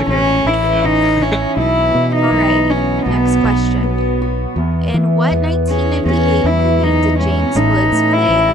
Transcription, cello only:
0, 0, Header, 1, 2, 480
1, 0, Start_track
1, 0, Key_signature, 4, "major"
1, 0, Tempo, 745342
1, 1012, Time_signature, 4, 2, 24, 8
1, 5498, End_track
2, 0, Start_track
2, 0, Title_t, "Cello"
2, 0, Program_c, 0, 42
2, 62, Note_on_c, 0, 61, 97
2, 304, Note_on_c, 0, 64, 79
2, 313, Note_off_c, 0, 61, 0
2, 546, Note_on_c, 0, 63, 93
2, 556, Note_off_c, 0, 64, 0
2, 785, Note_on_c, 0, 61, 76
2, 795, Note_off_c, 0, 63, 0
2, 1018, Note_off_c, 0, 61, 0
2, 1022, Note_on_c, 0, 64, 84
2, 1351, Note_off_c, 0, 64, 0
2, 1386, Note_on_c, 0, 63, 91
2, 1738, Note_on_c, 0, 61, 73
2, 1748, Note_off_c, 0, 63, 0
2, 1974, Note_off_c, 0, 61, 0
2, 1978, Note_on_c, 0, 59, 74
2, 2679, Note_off_c, 0, 59, 0
2, 3664, Note_on_c, 0, 61, 64
2, 3888, Note_off_c, 0, 61, 0
2, 3910, Note_on_c, 0, 61, 78
2, 4159, Note_on_c, 0, 64, 71
2, 4169, Note_off_c, 0, 61, 0
2, 4399, Note_on_c, 0, 63, 82
2, 4409, Note_off_c, 0, 64, 0
2, 4627, Note_off_c, 0, 63, 0
2, 4631, Note_on_c, 0, 61, 72
2, 4871, Note_on_c, 0, 63, 80
2, 4880, Note_off_c, 0, 61, 0
2, 5236, Note_on_c, 0, 64, 88
2, 5245, Note_off_c, 0, 63, 0
2, 5498, Note_off_c, 0, 64, 0
2, 5498, End_track
0, 0, End_of_file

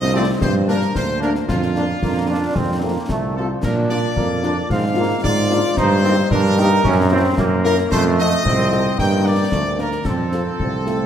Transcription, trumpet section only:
0, 0, Header, 1, 2, 480
1, 0, Start_track
1, 0, Key_signature, -2, "major"
1, 0, Tempo, 535714
1, 371, Time_signature, 2, 2, 24, 8
1, 9901, End_track
2, 0, Start_track
2, 0, Title_t, "Trumpet section"
2, 0, Program_c, 0, 61
2, 0, Note_on_c, 0, 75, 123
2, 117, Note_off_c, 0, 75, 0
2, 139, Note_on_c, 0, 74, 110
2, 245, Note_off_c, 0, 74, 0
2, 370, Note_on_c, 0, 72, 111
2, 478, Note_off_c, 0, 72, 0
2, 618, Note_on_c, 0, 70, 109
2, 838, Note_off_c, 0, 70, 0
2, 858, Note_on_c, 0, 72, 110
2, 1078, Note_off_c, 0, 72, 0
2, 1094, Note_on_c, 0, 70, 96
2, 1202, Note_off_c, 0, 70, 0
2, 1328, Note_on_c, 0, 65, 112
2, 2734, Note_off_c, 0, 65, 0
2, 3009, Note_on_c, 0, 69, 87
2, 3118, Note_off_c, 0, 69, 0
2, 3253, Note_on_c, 0, 70, 98
2, 3361, Note_off_c, 0, 70, 0
2, 3495, Note_on_c, 0, 74, 110
2, 4178, Note_off_c, 0, 74, 0
2, 4219, Note_on_c, 0, 77, 115
2, 4694, Note_on_c, 0, 74, 127
2, 4696, Note_off_c, 0, 77, 0
2, 5140, Note_off_c, 0, 74, 0
2, 5177, Note_on_c, 0, 72, 127
2, 5654, Note_off_c, 0, 72, 0
2, 5658, Note_on_c, 0, 70, 127
2, 6579, Note_off_c, 0, 70, 0
2, 6849, Note_on_c, 0, 70, 127
2, 6958, Note_off_c, 0, 70, 0
2, 7093, Note_on_c, 0, 72, 127
2, 7201, Note_off_c, 0, 72, 0
2, 7338, Note_on_c, 0, 75, 127
2, 8019, Note_off_c, 0, 75, 0
2, 8055, Note_on_c, 0, 79, 113
2, 8277, Note_off_c, 0, 79, 0
2, 8295, Note_on_c, 0, 74, 116
2, 8773, Note_off_c, 0, 74, 0
2, 8781, Note_on_c, 0, 70, 97
2, 9000, Note_off_c, 0, 70, 0
2, 9012, Note_on_c, 0, 69, 108
2, 9901, Note_off_c, 0, 69, 0
2, 9901, End_track
0, 0, End_of_file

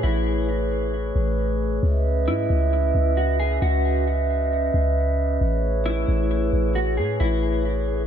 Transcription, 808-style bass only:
0, 0, Header, 1, 2, 480
1, 0, Start_track
1, 0, Key_signature, 4, "minor"
1, 0, Tempo, 447761
1, 35, Time_signature, 4, 2, 24, 8
1, 8650, End_track
2, 0, Start_track
2, 0, Title_t, "808-style bass"
2, 0, Program_c, 0, 38
2, 36, Note_on_c, 0, 33, 109
2, 1193, Note_off_c, 0, 33, 0
2, 1233, Note_on_c, 0, 33, 98
2, 1926, Note_off_c, 0, 33, 0
2, 1957, Note_on_c, 0, 37, 106
2, 2434, Note_on_c, 0, 44, 100
2, 2450, Note_off_c, 0, 37, 0
2, 2663, Note_off_c, 0, 44, 0
2, 2676, Note_on_c, 0, 37, 110
2, 3137, Note_off_c, 0, 37, 0
2, 3155, Note_on_c, 0, 37, 105
2, 3847, Note_off_c, 0, 37, 0
2, 3877, Note_on_c, 0, 37, 114
2, 5033, Note_off_c, 0, 37, 0
2, 5078, Note_on_c, 0, 37, 106
2, 5768, Note_off_c, 0, 37, 0
2, 5797, Note_on_c, 0, 33, 111
2, 6487, Note_off_c, 0, 33, 0
2, 6517, Note_on_c, 0, 33, 107
2, 6977, Note_off_c, 0, 33, 0
2, 6996, Note_on_c, 0, 33, 106
2, 7476, Note_on_c, 0, 45, 98
2, 7492, Note_off_c, 0, 33, 0
2, 7704, Note_off_c, 0, 45, 0
2, 7719, Note_on_c, 0, 33, 116
2, 8650, Note_off_c, 0, 33, 0
2, 8650, End_track
0, 0, End_of_file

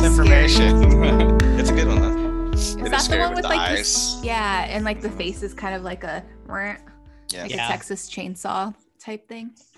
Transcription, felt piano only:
0, 0, Header, 1, 2, 480
1, 0, Start_track
1, 0, Tempo, 566038
1, 1665, Time_signature, 4, 2, 24, 8
1, 7996, End_track
2, 0, Start_track
2, 0, Title_t, "Felt piano"
2, 0, Program_c, 0, 0
2, 0, Control_c, 0, 64, 127
2, 0, Note_on_c, 0, 64, 63
2, 213, Note_off_c, 0, 64, 0
2, 225, Note_on_c, 0, 64, 64
2, 453, Note_off_c, 0, 64, 0
2, 466, Note_on_c, 0, 57, 86
2, 693, Note_off_c, 0, 57, 0
2, 703, Note_on_c, 0, 55, 71
2, 841, Note_off_c, 0, 55, 0
2, 943, Note_on_c, 0, 57, 90
2, 1172, Note_off_c, 0, 57, 0
2, 1184, Note_on_c, 0, 60, 66
2, 1413, Note_off_c, 0, 60, 0
2, 1424, Note_on_c, 0, 64, 80
2, 1652, Note_off_c, 0, 64, 0
2, 1666, Note_on_c, 0, 64, 89
2, 1675, Control_c, 0, 64, 0
2, 1802, Note_off_c, 0, 64, 0
2, 1817, Control_c, 0, 64, 127
2, 1906, Note_on_c, 0, 64, 61
2, 2133, Note_off_c, 0, 64, 0
2, 2145, Note_on_c, 0, 56, 62
2, 2373, Note_off_c, 0, 56, 0
2, 2384, Note_on_c, 0, 59, 66
2, 2613, Note_off_c, 0, 59, 0
2, 2624, Note_on_c, 0, 68, 70
2, 2853, Note_off_c, 0, 68, 0
2, 2867, Note_on_c, 0, 68, 62
2, 3094, Note_off_c, 0, 68, 0
2, 3346, Note_on_c, 0, 59, 84
2, 3573, Note_off_c, 0, 59, 0
2, 3587, Note_on_c, 0, 55, 71
2, 3597, Control_c, 0, 64, 0
2, 3723, Note_off_c, 0, 55, 0
2, 3744, Control_c, 0, 64, 127
2, 3825, Note_on_c, 0, 57, 79
2, 4053, Note_off_c, 0, 57, 0
2, 4066, Note_on_c, 0, 60, 59
2, 4294, Note_off_c, 0, 60, 0
2, 4307, Note_on_c, 0, 64, 87
2, 4534, Note_off_c, 0, 64, 0
2, 4547, Note_on_c, 0, 60, 87
2, 4683, Note_off_c, 0, 60, 0
2, 4788, Note_on_c, 0, 60, 64
2, 5015, Note_off_c, 0, 60, 0
2, 5031, Note_on_c, 0, 55, 60
2, 5256, Note_off_c, 0, 55, 0
2, 5269, Note_on_c, 0, 57, 62
2, 5495, Note_off_c, 0, 57, 0
2, 5509, Note_on_c, 0, 62, 70
2, 5515, Control_c, 0, 64, 0
2, 5677, Control_c, 0, 64, 127
2, 5735, Note_off_c, 0, 62, 0
2, 5750, Note_on_c, 0, 62, 59
2, 5974, Note_off_c, 0, 62, 0
2, 5987, Note_on_c, 0, 62, 62
2, 6214, Note_off_c, 0, 62, 0
2, 6223, Note_on_c, 0, 55, 84
2, 6452, Note_off_c, 0, 55, 0
2, 6467, Note_on_c, 0, 54, 66
2, 6603, Note_off_c, 0, 54, 0
2, 6707, Note_on_c, 0, 66, 60
2, 6934, Note_off_c, 0, 66, 0
2, 6949, Note_on_c, 0, 71, 56
2, 7084, Note_off_c, 0, 71, 0
2, 7184, Note_on_c, 0, 62, 71
2, 7413, Note_off_c, 0, 62, 0
2, 7438, Control_c, 0, 64, 0
2, 7996, End_track
0, 0, End_of_file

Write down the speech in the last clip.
That's is scary. It's a good one though. Is It is that the one with with the like eyes. this? Yeah, and like the Mhm. face is kind of like a like Yeah. Yeah. a Texas chainsaw type thing.